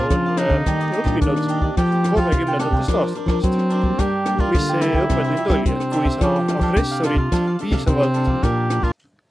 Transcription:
Already playing: F4
0.10 F3 A#3 D4, kick, cross-stick, closed hi-hat
0.26 A#4 D5 F5
0.37 D4 D#4 A#4 D5 F5, cross-stick, closed hi-hat
0.49 D3 A#4 D5 F5, kick
0.66 D#3 G3 A#3 D4 G4 D5 D#5, kick, cross-stick, closed hi-hat
0.80 G4 D5 D#5, closed hi-hat
0.92 D4 G4 D5 D#5, closed hi-hat
1.04 A#2 G3 A#3 D4 G4 D5 D#5, kick, cross-stick
1.21 A#2 D#3 D4, kick, closed hi-hat
1.36 cross-stick, closed hi-hat
1.48 D4 G4 D5 D#5, closed hi-hat
1.61 A3 C4 G4 D5 D#5, kick
1.77 F3 G4 A4 C5 F5 G5, kick, cross-stick, closed hi-hat
1.91 A3 C4 G4, closed hi-hat
2.03 A3 C4 A4 C5 F5 G5, cross-stick, closed hi-hat
2.15 F3 F4 A4 C5 F5 G5, kick, closed hi-hat
2.32 C3 A3 C4 G4, kick, cross-stick, closed hi-hat
2.47 C5 F5 G5, closed hi-hat
2.59 A3 C4 D4 G4 A4 C5 F5 G5, cross-stick, closed hi-hat
2.71 C3 F5 G5, kick
2.75 C5
2.88 F3 C4 D4 A#4 C5 D5, kick, cross-stick, closed hi-hat
3.02 A#4 C5 D5
3.15 C4 D4 A#4 C5 D5, closed hi-hat
3.26 F3 C4 D4 A#4 C5 D5, kick, cross-stick
3.43 F#3 C4, kick, closed hi-hat
3.58 cross-stick
3.70 C4 D4 A#4 C5 D5, closed hi-hat
3.83 G3 A#3 D4 A#4 C5 D5, kick
3.99 G2 G3 D4 G4 A#4 D5 G5, kick, cross-stick, closed hi-hat
4.26 G3 A#3 D4 A#4 D5 G5, cross-stick, closed hi-hat
4.37 G3 D4 F4 A#4 D5 G5, kick
4.54 D3 G3 A#3 D4, kick, cross-stick, closed hi-hat
4.69 A#4 D5 G5
4.81 G3 A#3 D4 E4 A#4 D5 G5, cross-stick, closed hi-hat
4.93 D3 A#4 D5 G5, kick
5.10 C3 G3 D4 E4 G4 C5 E5, kick, cross-stick, closed hi-hat
5.24 G4 C5 E5, closed hi-hat
5.36 D4 G4 C5 E5, closed hi-hat
5.48 G3 D4 E4 G4 C5 E5, kick, cross-stick
5.65 C3 G3 C4, kick, closed hi-hat
5.80 cross-stick, closed hi-hat
5.92 D4 G4 C5 E5, closed hi-hat
6.05 C4 D4 G4 A4 C5 E5, kick
6.21 F3 D4 G4 A4 D5 F5, kick, cross-stick, closed hi-hat
6.36 closed hi-hat
6.48 C4 D4 A4 D5 F5, cross-stick, closed hi-hat
6.59 F3 D4 A4 D5 F5, kick, closed hi-hat
6.76 C3 C4 D4 A4, kick, cross-stick, closed hi-hat
6.91 A4 D5 F5, closed hi-hat
7.03 C4 D4 F4 A4 D5 F5, cross-stick, closed hi-hat
7.15 C3 F4 F5, kick
7.19 A4 D5
7.32 F3 C4 D4 A4 D5 F5, kick, cross-stick, closed hi-hat
7.47 A4 D5 F5
7.59 C4 D4 A4 D5 F5, closed hi-hat
7.71 C3 C4 D4 A4 D5 F5, kick, cross-stick
7.87 C3 C4, kick, closed hi-hat
8.02 cross-stick
8.14 C4 D4 A4 D5 F5, closed hi-hat
8.27 F3 A#3 D4 A4 D5 F5, kick
8.43 A#2 D4 G4 A#4 D5 F5, kick, cross-stick, closed hi-hat
8.70 F3 A#3 D4 A#4 D5 F5, cross-stick, closed hi-hat
8.82 A#2 D4 F4 A#4 D5 F5, kick

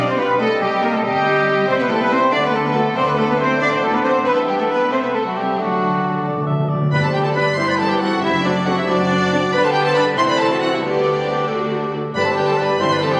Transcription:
Already playing: B1 G3 D4 F5 G5
0.05 C4 C5
0.17 G3 B3 F4 B4
0.37 C2 G3 A3 C4 A4 D#5 G5
0.59 G3 D#4 G4
0.81 G3 A#3 D#4 A#4
0.92 A3 A4
1.02 G1 G3 C4 G4 D#5 G5
1.24 G3 D#4
1.46 G3 D#4
1.66 C2 G3 C4 C5 E5 G5
1.78 B3 B4
1.88 G3 A3 E4 A4
1.99 B3 B4
2.09 G3 C4 E4 C5
2.31 D2 A3 D4 D5 F#5
2.42 B3 B4
2.51 F#3 A3 D4 A4
2.63 B3 B4
2.72 F#3 A3 D4 A4
2.94 D2 D3 A3 C4 D4 C5 D5 F#5
3.05 B3 B4
3.17 F#3 A3 D4 A4
3.28 B3 B4
3.37 F#3 C4 D4 C5
3.60 A1 A3 D4 D5 F#5
3.71 C4 C5
3.80 F#3 A3 D4 A4
3.92 B3 B4
4.03 F#3 C4 D4 C5
4.25 E2 G3 B3 D4 B4 E5 G5
4.36 A3 A4
4.45 G3 G4
4.57 A3 A4
4.68 B3 B4
4.91 C2 A3 C4 C5 E5 A5
5.01 B3 B4
5.13 A3 A4
5.23 F#3 F#4
5.34 G3 G4
5.57 D2 D3 F#3 A3 D4 F#4 D5 A5
5.66 D3
5.74 D3
5.81 D3
5.89 D3
5.97 D3
6.05 D3
6.13 D3
6.21 D3
6.25 D3 D5
6.36 D3
6.43 D3 E5
6.50 D3
6.59 D3
6.66 D3 D5
6.74 D3
6.81 D3
6.91 G1 G2 G3 B3 D4 G4 B4 D5 B5
7.02 A4 C5 A5
7.14 G3 B3 D4 G4 B4 G5
7.24 A4 C5 A5
7.34 G3 B3 D4 G4 B4 B5
7.39 D5
7.57 G1 G2 E3 G3 C4 E4 G4 C5 E5 C6
7.68 B4 D5 B5
7.78 E3 G3 C4 G4 A4 C5 A5
7.88 G4 B4 G5
8.00 E3 G3 C4 E4 F#4 G4 A4 F#5
8.21 F#1 F#2 F#3 A3 C4 D4 E4 G4 E5
8.43 F#3 A3 C4 D4 F#4 D5
8.65 F#3 A3 C4 D4 F#4 A4 F#5
8.76 E4 G4 E5
8.87 F#1 F#2 F#3 A3 C4 D4 F#4 D5
9.08 F#3 A3 C4 D4
9.30 F#3 A3 C4 D4
9.52 G1 G2 D3 G3 B3 D4 G4 B4 D5 B5
9.63 A4 C5 A5
9.73 G4 B4 G5
9.84 A4 C5 A5
9.94 B3 D4 B4 D5 B5
10.16 C2 E3 A3 C4 E4 C5 E5 C6
10.27 B4 D5 B5
10.39 A4 C5 A5
10.49 F#4
10.60 C4 E4 F#4 A4 F#5
10.72 E4 G4 E5
10.82 D2 D3 G3 B3 D4 G4 D5
11.17 C4
11.27 B3 G4
11.47 D2 D3 A3 D4 F#4 A4
11.61 G4
11.70 F#4
11.82 G4
11.91 D4 F#4 A4
12.13 G1 G2 D3 G3 D4 G4 B4 D5 B5
12.24 A4 C5 A5
12.36 D3 G3 D4 G4 B4 G5
12.47 A4 C5 A5
12.58 D3 G3 D4 G4 B4 D5 B5
12.79 G1 G2 E3 G3 C4 E4 G4 C5 E5 C6
12.91 B4 D5 B5
13.00 E3 G3 C4 G4 A4 C5 A5
13.12 G4 B4 G5

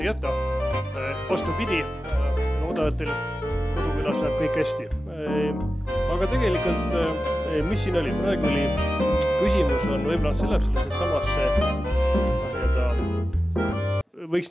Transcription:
0.01 C2
0.24 A#3 D#4 G4 C5
0.59 A#3 D#4 G4 D5
0.71 G1 A#3 D#4 G4 C5
0.85 D5
0.94 C4 G4 A#4 D#5
1.28 A3 A#3 C4 D#4 G4 D5, muted upright bass stroke
1.42 F1 A3 D#4 F4 C5
1.66 F3 C4 D#4 A4
2.03 G3 C4 D#4 A#4
2.12 C2 D#4
2.16 A3 F4 C5
2.37 F3 C4 D#4 A4
2.69 A3 C4 D4 F4, muted upright bass stroke
2.82 A#1
3.06 F3 D4 A4 A#4
3.42 F3 A#3 D4 A4
3.51 F1
3.76 F3 A#3 D4 G4
4.07 G3 A3 B3 C4 D#4, muted upright bass stroke
4.12 G4 C5
4.22 A1
4.91 D2
5.26 F#3 A3 C4 D#4
5.60 G1
5.86 A#3 F4 G4 C5
5.95 F1
6.20 A#3 F4 G4 D5
6.31 A#1 A3 D4 F4 C5
6.54 A#3 F4 G4 D#5
6.67 C2 F3 A3 A#3 D4
6.89 A#3 F4 G4 D5
7.01 D2 G#3 D4 F4 C5
7.24 G#3 D4 F4 C5
7.58 G#1 G3 C4 D#4 A#4
7.70 G1 F3 B3 D4 G#4
7.93 F3 G#3 B3 D4 F4 G4 B4
8.06 F3 G#3 B3 D4 F4 G#4 D5
8.41 C2 D#3 G3 A#3 C4 D#4 G4 D5
8.77 D#2 A#3 D4 G4 D#5
8.99 D#3 G3 A#3 C4 D4 D#4 G4 C5
9.12 D2
9.46 C2
9.68 A3 E4 G4 B4
9.80 A1 G3 A3 C4 E4 B4
10.04 G3 C4 E4 A4
10.17 F#1
10.39 G#3 C4 D4 D#4 F#4
10.51 G#1
10.75 G#3 D#4 F#4 C5
10.86 F1
10.90 C4 F#4 G#4 D5
11.22 G1
11.26 A#3 F4 G4 D5
11.56 D2 G3 A#3 D4 F4 G4
11.61 C4 F4 G#4 D#5
11.84 A#3 F4 G4 C5
11.91 C2
12.14 G3 A#3 D4 F4 G4
12.27 A#1
12.39 G1
12.51 F1 G3 C4 E4 A#4
12.62 C2
12.88 E3 A#3 C4 G#4
12.98 F2 G#3 A#3 C4 E4 G4
13.33 E2
13.55 G3 G#3 A#3 C4 E4 G4 A#4
13.68 G2 C4 G4 A#4 D5

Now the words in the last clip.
ei jäta. Eh, vastupidi, eh, loodan, et teil kodukülas läheb kõik hästi. Eh, aga tegelikult, mis siin oli, praegu oli küsimus on võib-olla see läheb sellesse samasse noh, nii-öelda võiks